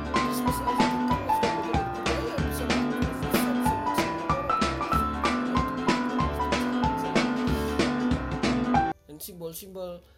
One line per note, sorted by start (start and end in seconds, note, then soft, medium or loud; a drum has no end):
0.00 0.20 D2 loud
0.00 0.15 A4 medium
0.00 0.13 D6 loud
0.04 0.15 D3 medium
0.04 0.15 A3 medium
0.04 0.15 C4 soft
0.04 0.15 F#4 soft
0.04 closed hi-hat medium
0.14 0.36 D3 medium
0.14 0.34 D3 medium
0.14 0.36 A3 medium
0.14 0.34 B3 loud
0.14 0.36 C4 medium
0.14 0.35 F#4 medium
0.14 0.34 A4 loud
0.14 0.48 C6 loud
0.14 snare loud
0.14 closed hi-hat medium
0.35 0.47 D3 medium
0.35 0.47 B3 medium
0.35 0.46 C4 soft
0.35 0.47 F#4 soft
0.35 0.47 A4 medium
0.35 muted upright bass stroke medium
0.35 closed hi-hat medium
0.46 0.65 B1 medium
0.46 0.66 D3 medium
0.46 0.67 A3 medium
0.46 0.68 C4 medium
0.46 0.66 C4 medium
0.46 0.68 F#4 medium
0.46 0.66 A4 medium
0.46 0.65 B5 medium
0.46 kick loud
0.46 closed hi-hat medium
0.67 0.78 D3 medium
0.67 0.78 C4 loud
0.67 0.78 C4 soft
0.67 0.79 F#4 medium
0.67 0.79 A4 medium
0.67 0.78 B5 loud
0.67 closed hi-hat medium
0.78 0.97 A1 medium
0.78 0.99 D3 medium
0.78 0.98 D3 medium
0.78 0.99 A3 loud
0.78 0.98 B3 medium
0.78 1.00 C4 medium
0.78 0.99 F#4 medium
0.78 0.97 A4 medium
0.78 1.08 A5 medium
0.78 snare loud
0.78 closed hi-hat medium
0.98 1.10 D3 medium
0.98 1.10 B3 medium
0.98 1.10 C4 soft
0.98 1.11 F#4 soft
0.98 1.10 A4 soft
0.98 muted upright bass stroke medium
0.98 closed hi-hat medium
1.10 1.25 G1 medium
1.10 1.29 G2 medium
1.10 1.30 D3 loud
1.10 1.31 G3 medium
1.10 1.31 D4 medium
1.10 1.30 F4 medium
1.10 1.28 B4 medium
1.10 1.15 B5 loud
1.10 kick loud
1.10 closed hi-hat medium
1.29 1.42 G2 medium
1.29 1.42 D3 medium
1.29 1.41 D4 soft
1.29 1.42 F4 soft
1.29 1.42 B4 soft
1.29 1.60 A5 loud
1.29 muted upright bass stroke medium
1.29 closed hi-hat medium
1.41 1.60 A1 medium
1.41 1.61 G2 medium
1.41 1.61 E3 loud
1.41 1.62 G3 medium
1.41 1.63 D4 medium
1.41 1.62 F4 medium
1.41 1.60 B4 medium
1.41 snare loud
1.41 closed hi-hat medium
1.61 1.73 G2 medium
1.61 1.74 E3 medium
1.61 1.73 D4 soft
1.61 1.74 F4 soft
1.61 1.74 B4 soft
1.61 muted upright bass stroke medium
1.61 closed hi-hat medium
1.73 1.92 B1 medium
1.73 1.93 G2 medium
1.73 1.93 F3 medium
1.73 1.94 G3 medium
1.73 1.95 D4 medium
1.73 1.93 F4 medium
1.73 1.92 B4 medium
1.73 2.34 G5 medium
1.73 kick loud
1.73 closed hi-hat medium
1.93 2.05 G2 medium
1.93 2.06 F3 medium
1.93 2.04 D4 soft
1.93 2.05 F4 soft
1.93 2.05 B4 medium
1.93 muted upright bass stroke medium
1.93 closed hi-hat medium
2.05 2.23 C2 medium
2.05 2.25 G2 medium
2.05 2.25 E3 medium
2.05 2.26 G3 medium
2.05 2.26 D4 medium
2.05 2.26 F4 medium
2.05 2.24 B4 medium
2.05 snare loud
2.05 closed hi-hat medium
2.26 2.37 G2 medium
2.26 2.37 E3 medium
2.26 2.39 D4 soft
2.26 2.39 F4 soft
2.26 2.38 B4 medium
2.26 closed hi-hat medium
2.38 2.75 D2 medium
2.38 2.56 D3 medium
2.38 2.58 D3 medium
2.38 2.57 A3 loud
2.38 2.59 A3 medium
2.38 2.59 C4 medium
2.38 2.58 F#4 medium
2.38 2.57 A4 medium
2.38 kick loud
2.38 closed hi-hat medium
2.58 2.69 D3 medium
2.58 2.69 A3 medium
2.58 2.69 C4 soft
2.58 2.69 F#4 medium
2.58 2.70 A4 medium
2.58 closed hi-hat medium
2.69 2.90 D3 loud
2.69 2.89 D3 medium
2.69 2.90 A3 medium
2.69 2.89 B3 loud
2.69 2.90 C4 medium
2.69 2.90 F#4 loud
2.69 2.88 A4 medium
2.69 snare loud
2.69 closed hi-hat medium
2.90 3.01 D3 medium
2.90 3.02 B3 medium
2.90 3.01 C4 soft
2.90 3.02 F#4 medium
2.90 3.02 A4 medium
2.90 muted upright bass stroke medium
2.90 closed hi-hat medium
3.02 3.38 A1 medium
3.02 3.21 D3 medium
3.02 3.22 A3 medium
3.02 3.23 C4 medium
3.02 3.21 C4 medium
3.02 3.23 F#4 medium
3.02 3.21 A4 medium
3.02 kick loud
3.02 closed hi-hat medium
3.22 3.33 D3 medium
3.22 3.33 C4 medium
3.22 3.34 C4 medium
3.22 3.34 F#4 medium
3.22 3.34 A4 medium
3.22 kick medium
3.22 closed hi-hat medium
3.34 3.54 D3 medium
3.34 3.52 D3 medium
3.34 3.55 A3 medium
3.34 3.53 B3 medium
3.34 3.55 C4 medium
3.34 3.53 F#4 medium
3.34 3.52 A4 loud
3.34 snare loud
3.34 closed hi-hat medium
3.53 3.65 D3 medium
3.53 3.65 B3 medium
3.53 3.66 C4 soft
3.53 3.66 F#4 medium
3.53 3.65 A4 medium
3.53 muted upright bass stroke medium
3.53 closed hi-hat medium
3.65 3.80 G1 medium
3.65 3.84 G2 medium
3.65 3.84 D3 loud
3.65 3.86 G3 medium
3.65 3.86 D4 medium
3.65 3.87 F4 medium
3.65 3.85 B4 medium
3.65 3.87 A5 medium
3.65 kick loud
3.65 closed hi-hat medium
3.86 3.96 G2 medium
3.86 3.97 D3 medium
3.86 3.97 D4 soft
3.86 3.98 F4 soft
3.86 3.98 B4 soft
3.86 3.96 B5 loud
3.86 closed hi-hat medium
3.97 4.15 A1 medium
3.97 4.16 G2 medium
3.97 4.16 E3 loud
3.97 4.18 G3 medium
3.97 4.18 D4 medium
3.97 4.18 F4 medium
3.97 4.16 B4 medium
3.97 4.30 B5 medium
3.97 snare loud
3.97 closed hi-hat medium
4.17 4.28 G2 medium
4.17 4.29 E3 medium
4.17 4.29 D4 soft
4.17 4.29 F4 soft
4.17 4.29 B4 soft
4.17 muted upright bass stroke medium
4.17 closed hi-hat medium
4.28 4.47 B1 medium
4.28 4.48 G2 medium
4.28 4.48 F3 medium
4.28 4.49 G3 medium
4.28 4.50 D4 medium
4.28 4.49 F4 medium
4.28 4.48 B4 medium
4.28 4.50 D6 loud
4.28 kick loud
4.28 closed hi-hat medium
4.49 4.60 G2 medium
4.49 4.61 F3 medium
4.49 4.60 D4 medium
4.49 4.60 F4 soft
4.49 4.61 B4 medium
4.49 4.82 E6 loud
4.49 muted upright bass stroke medium
4.49 closed hi-hat medium
4.60 4.78 C2 medium
4.60 4.80 G2 medium
4.60 4.80 E3 medium
4.60 4.81 G3 medium
4.60 4.82 D4 medium
4.60 4.81 F4 medium
4.60 4.80 B4 medium
4.60 snare loud
4.60 closed hi-hat medium
4.81 4.92 G2 medium
4.81 4.92 E3 medium
4.81 4.93 D4 soft
4.81 4.94 F4 soft
4.81 4.93 B4 soft
4.81 4.93 D6 medium
4.81 snare soft
4.81 closed hi-hat medium
4.92 5.29 D2 medium
4.92 5.13 D3 medium
4.92 5.12 D3 medium
4.92 5.14 A3 medium
4.92 5.12 A3 loud
4.92 5.14 C4 medium
4.92 5.14 F#4 medium
4.92 5.12 A4 medium
4.92 5.25 E6 loud
4.92 kick loud
4.92 closed hi-hat medium
5.13 5.24 D3 medium
5.13 5.24 A3 medium
5.13 5.25 C4 soft
5.13 5.26 F#4 soft
5.13 5.25 A4 soft
5.13 closed hi-hat medium
5.24 5.45 D3 medium
5.24 5.43 D3 medium
5.24 5.45 A3 medium
5.24 5.44 B3 loud
5.24 5.46 C4 medium
5.24 5.45 F#4 loud
5.24 5.43 A4 medium
5.24 5.54 D6 loud
5.24 snare loud
5.24 closed hi-hat medium
5.44 5.55 D3 medium
5.44 5.56 B3 medium
5.44 5.56 C4 soft
5.44 5.57 F#4 medium
5.44 5.56 A4 medium
5.44 muted upright bass stroke medium
5.44 closed hi-hat medium
5.55 5.93 A1 medium
5.55 5.75 D3 medium
5.55 5.77 A3 medium
5.55 5.77 C4 medium
5.55 5.75 C4 medium
5.55 5.77 F#4 medium
5.55 5.76 A4 medium
5.55 5.89 C6 loud
5.55 kick loud
5.55 closed hi-hat medium
5.77 5.88 D3 medium
5.77 5.88 C4 medium
5.77 5.88 C4 soft
5.77 5.88 F#4 medium
5.77 5.88 A4 soft
5.77 closed hi-hat medium
5.87 6.09 D3 medium
5.87 6.07 D3 medium
5.87 6.09 A3 medium
5.87 6.07 B3 medium
5.87 6.09 C4 medium
5.87 6.08 F#4 medium
5.87 6.07 A4 medium
5.87 6.21 B5 medium
5.87 snare loud
5.87 closed hi-hat medium
6.08 6.19 D3 medium
6.08 6.20 B3 medium
6.08 6.19 C4 soft
6.08 6.20 F#4 soft
6.08 6.20 A4 medium
6.08 muted upright bass stroke medium
6.08 closed hi-hat medium
6.18 6.57 D2 medium
6.18 6.40 D3 medium
6.18 6.39 D3 medium
6.18 6.40 A3 medium
6.18 6.39 A3 medium
6.18 6.41 C4 medium
6.18 6.40 F#4 medium
6.18 6.39 A4 medium
6.18 6.23 C6 medium
6.18 kick loud
6.18 closed hi-hat medium
6.39 6.51 D3 medium
6.39 6.51 A3 medium
6.39 6.51 C4 soft
6.39 6.51 F#4 soft
6.39 6.52 A4 medium
6.39 6.70 B5 loud
6.39 closed hi-hat medium
6.51 6.72 D3 medium
6.51 6.70 D3 medium
6.51 6.72 A3 medium
6.51 6.71 B3 loud
6.51 6.73 C4 medium
6.51 6.73 F#4 medium
6.51 6.71 A4 medium
6.51 snare loud
6.51 closed hi-hat medium
6.72 6.83 D3 medium
6.72 6.83 B3 medium
6.72 6.83 C4 soft
6.72 6.84 F#4 soft
6.72 6.84 A4 medium
6.72 muted upright bass stroke medium
6.72 closed hi-hat medium
6.83 7.21 A1 medium
6.83 7.02 D3 medium
6.83 7.04 A3 medium
6.83 7.03 C4 medium
6.83 7.04 C4 medium
6.83 7.03 F#4 medium
6.83 7.02 A4 medium
6.83 7.43 A5 medium
6.83 kick loud
6.83 closed hi-hat medium
7.03 7.14 D3 medium
7.03 7.15 C4 medium
7.03 7.14 C4 soft
7.03 7.15 F#4 medium
7.03 7.15 A4 medium
7.03 closed hi-hat medium
7.14 7.36 D3 medium
7.14 7.34 D3 medium
7.14 7.36 A3 medium
7.14 7.34 B3 medium
7.14 7.36 C4 medium
7.14 7.35 F#4 medium
7.14 7.34 A4 medium
7.14 snare loud
7.14 closed hi-hat medium
7.35 7.47 D3 medium
7.35 7.47 B3 medium
7.35 7.47 C4 soft
7.35 7.47 F#4 soft
7.35 7.47 A4 medium
7.35 muted upright bass stroke medium
7.35 snare soft
7.35 closed hi-hat medium
7.47 7.84 D2 loud
7.47 7.68 D3 medium
7.47 7.66 D3 medium
7.47 7.68 A3 medium
7.47 7.67 A3 loud
7.47 7.68 C4 loud
7.47 7.68 F#4 loud
7.47 7.66 A4 loud
7.47 kick loud
7.47 closed hi-hat medium
7.67 7.78 D3 medium
7.67 7.79 A3 medium
7.67 7.79 C4 soft
7.67 7.79 F#4 soft
7.67 7.79 A4 medium
7.67 closed hi-hat medium
7.79 8.00 D3 medium
7.79 7.98 D3 loud
7.79 8.00 A3 loud
7.79 7.98 B3 loud
7.79 8.00 C4 medium
7.79 7.98 F#4 loud
7.79 7.97 A4 loud
7.79 snare loud
7.79 closed hi-hat loud
7.98 8.10 D3 medium
7.98 8.11 B3 medium
7.98 8.10 C4 soft
7.98 8.11 F#4 medium
7.98 8.11 A4 medium
7.98 muted upright bass stroke medium
7.98 closed hi-hat medium
8.10 8.29 C2 medium
8.10 8.30 D3 medium
8.10 8.31 A3 medium
8.10 8.32 C4 medium
8.10 8.30 C4 medium
8.10 8.31 F#4 medium
8.10 8.30 A4 medium
8.10 kick loud
8.10 closed hi-hat medium
8.31 8.42 D3 medium
8.31 8.42 C4 medium
8.31 8.42 C4 soft
8.31 8.43 F#4 medium
8.31 8.43 A4 medium
8.31 kick medium
8.31 closed hi-hat medium
8.42 8.61 B1 medium
8.42 8.63 D3 medium
8.42 8.62 D3 medium
8.42 8.64 A3 loud
8.42 8.62 B3 medium
8.42 8.64 C4 loud
8.42 8.64 F#4 medium
8.42 8.62 A4 loud
8.42 snare medium
8.42 closed hi-hat medium
8.63 8.75 D3 medium
8.63 8.75 B3 medium
8.63 8.76 C4 soft
8.63 8.76 F#4 soft
8.63 8.75 A4 soft
8.63 muted upright bass stroke medium
8.63 closed hi-hat medium
8.74 8.92 A1 medium
8.74 8.92 A2 medium
8.74 8.92 E3 medium
8.74 8.92 E3 loud
8.74 8.92 G3 medium
8.74 8.92 C#4 medium
8.74 8.92 G4 medium
8.74 8.92 A4 medium
8.74 8.92 G5 loud
8.74 kick loud
8.74 closed hi-hat medium